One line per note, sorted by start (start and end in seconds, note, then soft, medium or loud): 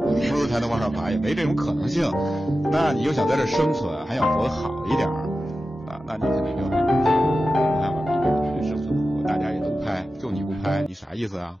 0.02 0.71 D2 medium
0.02 1.39 D4 soft
0.02 1.39 G4 soft
0.02 1.39 A#4 soft
0.02 1.38 D5 medium
0.38 0.72 A#2 soft
0.73 2.10 D2 medium
1.08 2.10 A2 soft
1.44 2.12 D3 soft
1.79 2.13 F#3 soft
2.12 4.17 G2 medium
2.12 2.61 A#4 soft
2.12 2.62 D5 soft
2.12 2.61 G5 soft
2.12 2.66 A#5 medium
2.47 3.82 D3 soft
2.65 3.13 G4 soft
2.65 3.13 A#4 soft
2.65 3.13 G5 medium
2.81 4.16 G3 soft
3.16 4.17 A#3 soft
3.16 3.50 A4 medium
3.16 3.53 A5 medium
3.52 4.17 A#4 medium
3.52 4.18 D5 medium
3.52 4.24 A#5 medium
4.19 6.17 D#2 medium
4.19 4.86 C5 medium
4.19 4.85 D#5 medium
4.19 4.85 G5 medium
4.19 4.92 C6 medium
4.56 5.84 A#2 soft
4.90 6.18 D#3 soft
4.90 5.85 A#4 medium
4.90 5.85 G5 soft
4.90 5.85 A#5 medium
5.24 6.19 G3 soft
6.21 8.18 C2 medium
6.21 6.69 D#4 medium
6.21 6.69 G4 soft
6.21 6.69 A#4 medium
6.21 6.74 D#5 medium
6.57 7.86 G2 medium
6.72 6.88 F4 medium
6.72 6.89 F5 medium
6.88 8.19 C3 medium
6.88 7.04 G4 medium
6.88 7.05 G5 medium
7.05 7.46 A4 medium
7.05 7.45 A5 loud
7.23 8.20 D#3 medium
7.46 7.54 A5 medium
7.55 8.03 G4 medium
7.55 8.03 D#5 medium
7.55 8.07 G5 medium
8.06 8.23 F4 medium
8.06 8.22 F5 medium
8.22 10.28 D2 medium
8.22 9.58 F#4 medium
8.22 9.58 A4 soft
8.22 9.58 D5 soft
8.22 9.23 F#5 medium
8.56 9.92 A2 medium
8.90 10.27 D3 soft
9.25 10.27 F#3 soft
9.25 9.58 F#5 medium
9.61 10.27 D5 medium
10.32 10.87 G2 soft
10.66 10.87 D3 soft
10.66 10.87 D5 medium